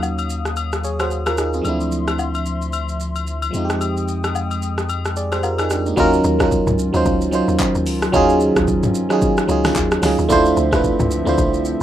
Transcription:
Already playing: sub bass D#2, fm electric piano F#3 A#3 C#4 D#4 F#4, analog synth pad F#3 F5 D#6
0.03 low woodblock, shaker
0.18 high agogo, shaker
0.30 shaker
0.45 cross-stick, shaker
0.57 high agogo, shaker
0.73 cross-stick, shaker
0.84 fm electric piano G#4 C#5, shaker
0.99 fm electric piano F#4 C5, cross-stick, high agogo, shaker
1.11 shaker
1.26 fm electric piano F4 A#4, cross-stick, high agogo, shaker
1.38 fm electric piano D#4 G#4, cross-stick, shaker
1.54 fm electric piano C4 F4, shaker
1.61 sub bass D2, fm electric piano F3 A3 C4, analog synth pad F3 E5 C6, high agogo, shaker
1.67 fm electric piano D4 E4
1.81 shaker
1.92 shaker
2.08 cross-stick, high agogo, shaker
2.19 low woodblock, shaker
2.35 high agogo, shaker
2.46 shaker
2.62 shaker
2.73 high agogo, shaker
2.89 shaker
3.00 shaker
3.16 high agogo, shaker
3.27 shaker
3.42 high agogo, shaker
3.51 sub bass F2, fm electric piano F3 G#3 C4, analog synth pad G#3 G5 D#6, shaker
3.56 fm electric piano D#4 F4
3.65 fm electric piano G4
3.70 cross-stick, shaker
3.81 high agogo, shaker
3.97 shaker
4.08 shaker
4.24 cross-stick, high agogo, shaker
4.35 low woodblock, shaker
4.51 high agogo, shaker
4.62 shaker
4.78 cross-stick, shaker
4.89 high agogo, shaker
5.05 cross-stick, shaker
5.17 fm electric piano G#4 D5, shaker
5.32 fm electric piano G4 C5, cross-stick, high agogo, shaker
5.43 fm electric piano F4 A#4, low woodblock, shaker
5.58 fm electric piano D#4 G#4, cross-stick, high agogo, shaker
5.70 fm electric piano D4 G4, cross-stick, shaker
5.86 fm electric piano A#3 D#4, shaker
5.96 log drum bass D#2, analog synth pad D#3 F#3 C#4 F4, fm electric piano F#3 C#4 D#4 F4 A#4, kick, shaker
6.13 shaker
6.24 log drum bass D#2, shaker
6.39 fm electric piano F#3 C#4 D#4 F4 A#4, kick, cross-stick, shaker
6.52 kick, shaker
6.67 log drum bass C#2, mid tom, shaker
6.79 shaker
6.93 log drum bass D#2, fm electric piano F#3 C#4 D#4 F4 C5, shaker
7.05 log drum bass C#2, kick, shaker
7.21 shaker
7.31 fm electric piano F#3 C#4 D#4 F4 C5, shaker
7.48 log drum bass D#2, shaker
7.60 kick, clap, shaker
7.75 log drum bass D#2, shaker
7.86 log drum bass C#2, open hi-hat, shaker
8.02 cross-stick, shaker
8.12 log drum bass D#2, fm electric piano F#3 C#4 D#4 F4 G#4, kick, shaker
8.29 shaker
8.40 shaker
8.56 log drum bass D#2, kick, cross-stick, shaker
8.68 kick, shaker
8.83 mid tom, shaker
8.95 shaker
9.09 fm electric piano F#3 C#4 D#4 F4 G#4, cross-stick, shaker
9.22 kick, shaker
9.37 cross-stick, shaker
9.47 log drum bass C#2, fm electric piano F#3 C#4 D#4 F4 G#4, shaker
9.65 cross-stick, snare, shaker
9.76 log drum bass D#2, kick, clap, shaker
9.92 cross-stick, shaker
10.02 log drum bass C#2, fm electric piano F#3 C#4 D#4 F4 G#4, cross-stick, snare, open hi-hat, shaker
10.18 log drum bass D#2, shaker
10.29 log drum bass D2, analog synth pad D3 F3 C4 E5, fm electric piano A3 D4 E4 F4 C5, kick, shaker
10.46 shaker
10.57 log drum bass D2, shaker
10.71 fm electric piano A3 D4 E4 F4 B4, kick, cross-stick, shaker
10.84 kick, shaker
11.00 log drum bass C#2, mid tom, shaker
11.11 shaker
11.25 log drum bass D2, fm electric piano A3 D4 E4 F4 C5, shaker
11.38 log drum bass C2, kick, shaker
11.54 shaker
11.65 shaker

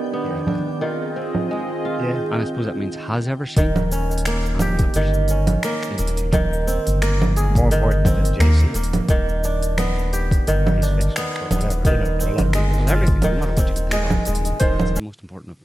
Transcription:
Already playing: kora D#3 B3 D4 G4, analog synth pad D#3 B3 D4 G4 D5, synth texture G5
0.13 kora B3
0.33 cabasa
0.47 kora D4, low conga, cabasa
0.67 cabasa
0.81 kora D#3 F4, analog synth pad C4 F4 G#4 D#5, cabasa
1.01 cabasa
1.16 kora C4, cabasa
1.35 low conga, cabasa
1.50 kora G#3, cabasa
1.69 cabasa
1.84 kora F4, cabasa
2.04 cabasa
3.57 analog synth bass D#1, kora D#3, kick, open hi-hat, cabasa
3.76 low conga, cabasa
3.92 kora C#4, cabasa
4.11 cabasa
4.18 open hi-hat
4.25 kora A#3, finger snap, open hi-hat, cabasa
4.46 cabasa
4.59 kora G4, open hi-hat, low conga, cabasa
4.79 kick, open hi-hat, cabasa
4.94 analog synth bass G1, kora D#3, open hi-hat, cabasa
5.14 cabasa
5.28 kora C#4, open hi-hat, cabasa
5.47 open hi-hat, low conga, cabasa
5.63 kora A#3, finger snap, open hi-hat, cabasa
5.83 finger snap, cabasa
5.98 analog synth bass D#1, kora A#3, open hi-hat, cabasa
6.07 open hi-hat
6.17 open hi-hat, cabasa
6.33 kora D#3, kick, open hi-hat, low conga, cabasa
6.53 cabasa
6.67 kora C4, cabasa
6.87 analog synth bass G1, open hi-hat, cabasa
7.02 kora A#3, finger snap, open hi-hat, cabasa
7.22 low conga, cabasa
7.36 kora G#4, open hi-hat, cabasa
7.55 kick, open hi-hat, cabasa
7.71 kora D#3, open hi-hat, cabasa
7.91 cabasa
8.05 kora C4, kick, open hi-hat, low conga, cabasa
8.25 open hi-hat, cabasa
8.39 analog synth bass D#2, kora A#3, finger snap, open hi-hat, cabasa
8.60 cabasa
8.74 analog synth bass D#1, kora A#3, open hi-hat, cabasa
8.84 open hi-hat
8.93 open hi-hat, low conga, cabasa
9.09 analog synth bass D#1, kora D#3, kick, open hi-hat, cabasa
9.29 cabasa
9.44 kora D4, cabasa
9.62 open hi-hat, cabasa
9.78 kora B3, finger snap, open hi-hat, low conga, cabasa
9.99 cabasa
10.13 kora G4, open hi-hat, cabasa
10.31 kick, open hi-hat, cabasa
10.47 analog synth bass G1, kora D#3, open hi-hat, cabasa
10.67 low conga, cabasa
10.82 kora D4, open hi-hat, cabasa
11.01 open hi-hat, cabasa
11.16 kora B3, finger snap, open hi-hat, cabasa
11.36 finger snap
11.51 analog synth bass D#1, kora B3, open hi-hat, low conga, cabasa
11.61 open hi-hat
11.70 open hi-hat, cabasa
11.85 kora D#3, kick, open hi-hat, cabasa
12.05 cabasa
12.20 kora C4, cabasa
12.38 analog synth bass G1, open hi-hat, low conga, cabasa
12.53 kora G#3, finger snap, open hi-hat, cabasa
12.73 cabasa
12.87 kora F4, open hi-hat, cabasa
13.07 kick, open hi-hat, cabasa
13.22 analog synth bass D#1, kora D#3, open hi-hat, low conga, cabasa
13.42 cabasa
13.57 kora C4, kick, open hi-hat, cabasa
13.76 open hi-hat, cabasa
13.91 kora G#3, finger snap, open hi-hat, cabasa
14.10 kick, low conga, cabasa
14.25 analog synth bass D#1, kora G#3, open hi-hat, cabasa
14.35 open hi-hat
14.45 open hi-hat, cabasa
14.60 analog synth bass D#1, kora D#3, felt piano C5, kick, open hi-hat, cabasa
14.80 low conga, cabasa
14.96 kora C#4, cabasa

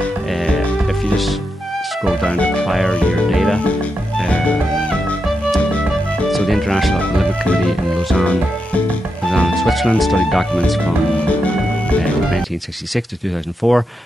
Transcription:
Already playing: erhu B4
0.01 bombo rim, high timbale, short guiro
0.16 upright bass D2, bombo rim, high conga, high timbale, long guiro
0.20 erhu G4
0.48 upright bass B1, nylon-string guitar D4 G4 A4, bombo low, bombo rim, high conga, high timbale, short guiro
0.64 bombo rim, high timbale, short guiro
0.79 upright bass G1, bombo low, bombo rim, high conga, high timbale, long guiro
1.11 nylon-string guitar D4 G4 B4, bombo rim, high conga, high timbale, short guiro
1.27 bombo rim, low conga, high timbale, short guiro
1.61 erhu G5
1.91 erhu E5
2.06 upright bass D2, erhu D5, bombo low, bombo rim, cowbell, high conga, long guiro
2.23 erhu E5
2.37 upright bass D2, nylon-string guitar D4 F#4 A4, erhu F#5, bombo rim, high conga, short guiro
2.54 erhu D5, bombo rim, short guiro
2.70 upright bass A1, erhu D5, bombo rim, cowbell, high conga, long guiro
3.01 upright bass A1, nylon-string guitar D4 F#4 A4, erhu B4, bombo low, bombo rim, high conga, low timbale, short guiro
3.17 nylon-string guitar D4 F#4 A4, bombo rim, short guiro
3.33 upright bass D2, erhu A4, bombo low, bombo rim, cowbell, high conga, long guiro
3.64 upright bass D2, nylon-string guitar D4 F#4 A4, bombo rim, high conga, short guiro
3.81 bombo rim, short guiro
3.97 upright bass A1, bombo rim, cowbell, high conga, long guiro
4.13 erhu A5
4.28 upright bass A1, nylon-string guitar D4 F#4 B4, erhu F#5, bombo low, bombo rim, high conga, low conga, short guiro
4.44 nylon-string guitar D4 F#4 A4, bombo rim, short guiro
4.60 upright bass G1, erhu G5, bombo low, bombo rim, cowbell, high conga, long guiro
4.91 upright bass G1, nylon-string guitar D4 G4 B4, erhu E5, bombo rim, high conga, short guiro
5.07 bombo rim, short guiro
5.24 upright bass D2, erhu D5, bombo rim, cowbell, high conga, long guiro
5.42 erhu D5
5.54 upright bass D2, nylon-string guitar D4 G4 B4, bombo low, bombo rim, high conga, low timbale, short guiro
5.70 nylon-string guitar D4 G4 B4, erhu E5, bombo rim, short guiro
5.86 upright bass G1, erhu D5, bombo low, bombo rim, cowbell, high conga, long guiro
6.07 erhu E5
6.18 upright bass G1, nylon-string guitar D4 G4 A4, bombo rim, high conga, short guiro
6.23 erhu D5
6.35 bombo rim, low conga, short guiro
6.50 upright bass D2, erhu B4, bombo rim, cowbell, high conga, long guiro
6.70 erhu G5
6.83 upright bass G1, nylon-string guitar D4 G4 B4, bombo low, bombo rim, high conga, low conga, low timbale, short guiro
6.99 nylon-string guitar D4 G4 B4, erhu E5, bombo rim, short guiro
7.15 upright bass A1, erhu D5, bombo low, bombo rim, cowbell, high conga, long guiro
7.32 erhu E5
7.45 upright bass A1, nylon-string guitar C4 E4 A4, erhu E5, bombo rim, high conga, short guiro
7.63 erhu C5, bombo rim, short guiro
7.78 upright bass E2, erhu C5, bombo rim, cowbell, high conga, long guiro
8.10 upright bass E2, nylon-string guitar C4 E4 G4, erhu B4, bombo low, bombo rim, high conga, low timbale, short guiro
8.26 nylon-string guitar C4 E4 F#4, bombo rim, short guiro
8.41 upright bass A1, erhu A4, bombo low, bombo rim, cowbell, high conga, long guiro
8.73 upright bass A1, nylon-string guitar C4 E4 A4, bombo rim, high conga, short guiro
8.89 bombo rim, low conga, short guiro
9.05 upright bass E2, bombo rim, cowbell, high conga, long guiro
9.22 erhu A5
9.36 upright bass E2, nylon-string guitar C4 E4 B4, bombo low, bombo rim, high conga, low conga, short guiro
9.52 nylon-string guitar C4 E4 B4, bombo rim, short guiro
9.68 upright bass D2, erhu F#5, bombo low, bombo rim, cowbell, high conga, long guiro
9.98 upright bass D2, nylon-string guitar D4 F#4 A4, erhu A5, bombo rim, high conga, short guiro
10.15 bombo rim, short guiro
10.31 upright bass A1, erhu F#5, bombo rim, cowbell, high conga, long guiro
10.47 erhu D5
10.63 upright bass A1, nylon-string guitar D4 F#4 A4, erhu D5, bombo low, bombo rim, high conga, short guiro
10.79 nylon-string guitar D4 F#4 C5, erhu E5, bombo rim, short guiro
10.94 upright bass D2, erhu D5, bombo low, bombo rim, cowbell, high conga, high timbale, long guiro
11.17 high timbale
11.27 upright bass D2, nylon-string guitar D4 F#4 A4, bombo rim, high conga, high timbale, short guiro
11.43 erhu F#5, bombo rim, high conga, short guiro
11.48 low timbale
11.54 bombo rim, high conga
11.59 upright bass A1, cowbell, long guiro
11.64 high conga
11.69 low timbale
11.86 bombo rim, low conga
11.90 upright bass D2, nylon-string guitar D4 F#4 A4, bombo low, short guiro
11.97 low conga
12.05 nylon-string guitar D4 F#4 C5, bombo rim, low conga, short guiro
12.12 low timbale
12.17 low conga
12.21 upright bass G1, erhu F5, cowbell, high conga, long guiro
12.39 erhu G5, high conga

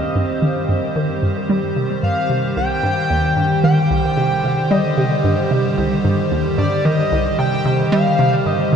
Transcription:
Already playing: synth arpeggio sound D#2, ambient pad D#3 G3 C4 G4 C5, analog synth lead D#5
0.15 synth arpeggio sound G2
0.42 synth arpeggio sound D#3
0.69 synth arpeggio sound G2
0.96 synth arpeggio sound D#3
1.23 synth arpeggio sound G2
1.49 synth arpeggio sound G3
1.76 synth arpeggio sound C3
2.03 synth arpeggio sound G2, analog synth lead F5
2.30 synth arpeggio sound C3
2.57 synth arpeggio sound C2, analog synth lead G5
2.83 synth arpeggio sound G2
3.10 synth arpeggio sound D#2
3.15 ambient pad D3
3.37 synth arpeggio sound G2
3.64 synth arpeggio sound D#3, analog synth lead G5
3.90 synth arpeggio sound C2
4.17 synth arpeggio sound C3
4.44 synth arpeggio sound C3
4.71 synth arpeggio sound G3, analog synth lead D#5
4.98 synth arpeggio sound C3
5.24 synth arpeggio sound G2
5.51 synth arpeggio sound C3
5.78 synth arpeggio sound C2
6.05 synth arpeggio sound G2
6.31 synth arpeggio sound D#2
6.58 synth arpeggio sound G2, analog synth lead D5
6.85 synth arpeggio sound D#3, analog synth lead D#5
7.12 synth arpeggio sound C2
7.39 synth arpeggio sound C3, analog synth lead G5
7.65 synth arpeggio sound C3
7.92 synth arpeggio sound G3, analog synth lead F5
8.19 synth arpeggio sound C3
8.46 synth arpeggio sound G2, analog synth lead D#5

